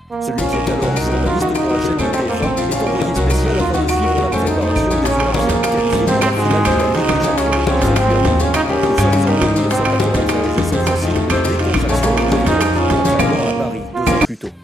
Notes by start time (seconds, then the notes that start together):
0.11 A#3
0.38 A#1 F3 C#4 F4 F5, high bongo, high conga, long guiro, maracas
0.53 A#3 A#4 C#5, high bongo, high conga, claves, maracas
0.67 C#4, high bongo, high conga, short guiro, maracas
0.82 C2 F#3 F#4 A#4, high bongo, short guiro, maracas
0.96 D#4, high bongo, high conga, long guiro, claves, maracas
1.11 F#3 F#4 A#4, high conga, maracas
1.25 D#2 F4, high bongo, low bongo, high conga, short guiro, maracas
1.40 D#3 D#4 F#4 D#5, high bongo, high conga, short guiro, maracas
1.55 D#4, high bongo, high conga, long guiro, claves, maracas
1.69 F#3 F#4 A#4, high bongo, high conga, maracas
1.84 high bongo, high conga, short guiro, maracas
1.98 F2 A3 C#4 A4 C5, high bongo, high conga, short guiro, claves, maracas
2.13 C4, high bongo, high conga, long guiro, maracas
2.28 A3 A#3 A4 C5, high conga, maracas
2.42 A#1 C4, high bongo, low bongo, high conga, short guiro, claves, maracas
2.57 F3 F4 F5, high bongo, short guiro, maracas
2.71 F3 C#4 F4 F5, high bongo, high conga, long guiro, maracas
2.86 A#3 A#4 C#5, high bongo, high conga, claves, maracas
3.01 C#4, high bongo, high conga, short guiro, maracas
3.15 C2 F#3 F#4 A#4, high bongo, short guiro, maracas
3.23 F4
3.30 D#4, high bongo, high conga, long guiro, claves, maracas
3.45 F#3 F#4 A#4, high conga, maracas
3.59 D#2 F4, high bongo, low bongo, high conga, short guiro, maracas
3.74 D#3 D#4 F#4 D#5, high conga, short guiro, maracas
3.88 F#4, high bongo, high conga, long guiro, claves, maracas
4.03 F#3 F#4 A#4, high bongo, high conga, maracas
4.17 high bongo, high conga, short guiro, maracas
4.32 F2 A3 C#4 A4 C5, high conga, short guiro, claves, maracas
4.46 D#4, low bongo, high conga, long guiro, maracas
4.61 A3 D#4 A4 C5, low bongo, high conga, maracas
4.76 A#1, low bongo, high conga, short guiro, claves, maracas
4.91 C#3 C#4 C#5, low bongo, short guiro, maracas
5.05 C#3 C#4 C#5, high bongo, high conga, high timbale, long guiro, maracas
5.20 F3 F4 G#4, high bongo, high conga, high timbale, claves, maracas
5.34 C#3 A#3 C#4 C#5, high bongo, high conga, short guiro, maracas
5.49 F2 F3 F4 G#4, high bongo, high timbale, short guiro, maracas
5.63 A#3, high bongo, high conga, high timbale, long guiro, claves, maracas
5.78 F3 F4 G#4, high conga, maracas
5.92 G#2, high bongo, low bongo, high conga, high timbale, low timbale, short guiro, maracas
6.07 C3 C4 C5, high bongo, high conga, short guiro, maracas
6.21 C4, high bongo, high conga, high timbale, long guiro, claves, maracas
6.36 D#3 G#3 D#4 F#4, high bongo, high conga, maracas
6.51 high bongo, high conga, high timbale, short guiro, maracas
6.65 D#2 C3 C4 C5, high bongo, high conga, high timbale, short guiro, claves, maracas
6.79 high bongo, high conga, long guiro, maracas
6.94 D#3 D#4 F#4, high conga, high timbale, maracas
7.09 C#2, high bongo, low bongo, high conga, high timbale, low timbale, short guiro, claves, maracas
7.23 C#3 C#4 C#5, high bongo, high conga, short guiro, maracas
7.38 C#3 C#4 C#5, high bongo, high conga, high timbale, long guiro, maracas
7.52 F3 F4 G#4, high bongo, high conga, high timbale, claves, maracas
7.67 C#3 C4 C#4 C#5, high bongo, high conga, short guiro, maracas
7.81 G#1 F3 F4 G#4, high bongo, high timbale, short guiro, maracas
7.96 C4, high bongo, high conga, high timbale, long guiro, claves, maracas
8.10 F3 F4 G#4, high conga, maracas
8.25 D#2, high bongo, low bongo, high conga, high timbale, low timbale, short guiro, maracas
8.39 C#3 C#4 C#5, high bongo, high conga, short guiro, maracas
8.54 D#4, high bongo, high conga, high timbale, long guiro, claves, maracas
8.68 G3 C#4 G4 A#4, high bongo, high conga, maracas
8.83 high bongo, high conga, high timbale, short guiro, maracas
8.98 G2 C#3 C#4 C#5, high bongo, high conga, high timbale, short guiro, claves, maracas
9.12 high bongo, high conga, long guiro, maracas
9.27 G3 D#4 G4 A#4, high conga, high timbale, maracas
9.41 G#2, high bongo, low bongo, high conga, high timbale, low timbale, short guiro, claves, maracas
9.56 C3 C4 C5, high bongo, short guiro, maracas
9.71 C3 C4 C5, high bongo, high conga, high timbale, long guiro, maracas
9.85 D#3 D#4 F4, high bongo, high conga, high timbale, claves, maracas
10.00 C3 G#3 C4 C5, high bongo, high conga, short guiro, maracas
10.14 D#2 D#3 D#4 F4, high bongo, high timbale, short guiro, maracas
10.29 G#3, high bongo, high conga, high timbale, long guiro, claves, maracas
10.43 D#3 D#4 F4, high conga, maracas
10.57 F2, high bongo, low bongo, high conga, high timbale, short guiro, maracas
10.72 C3 C4 C5, high bongo, high conga, short guiro, maracas
10.86 C4, high bongo, high conga, high timbale, long guiro, claves, maracas
11.01 D#3 A3 D#4 F4, high bongo, high conga, maracas
11.16 high bongo, high conga, high timbale, short guiro, maracas
11.30 F2 C3 C4 C5, high bongo, high conga, high timbale, short guiro, claves, maracas
11.45 high bongo, high conga, long guiro, maracas
11.59 D#3 D#4 F4, high conga, high timbale, maracas
11.74 A#1, high bongo, low bongo, high conga, high timbale, short guiro, claves, maracas
11.89 C#3 A3 C#4 C#5, high bongo, short guiro, maracas
12.03 C#3 A#3 C#4 C#5, high bongo, high conga, high timbale, long guiro, maracas
12.17 F3 F4 G#4, high bongo, high conga, high timbale, claves, maracas
12.32 C#3 C#4 C#5, high bongo, high conga, short guiro, maracas
12.46 F2 F3 D#4 F4 G#4, high bongo, high timbale, short guiro, maracas
12.61 high bongo, high conga, high timbale, long guiro, claves, maracas
12.76 F3 C#4 F4 G#4, high conga, maracas
12.90 A#1, high bongo, low bongo, high conga, high timbale, low timbale, short guiro, maracas
13.05 C#3 C#4 C#5, high bongo, high conga, short guiro, maracas
13.19 A#1 G#3 A#3 C#4 F4, low bongo, high conga, high timbale, long guiro, claves, maracas
13.36 A#3
13.94 F4
14.06 A#1 A#3 C#4 F4, low bongo, high conga, high timbale, long guiro, claves, maracas
14.21 A#1 A#3 C#4 F4, low bongo, high conga, high timbale, long guiro, claves, maracas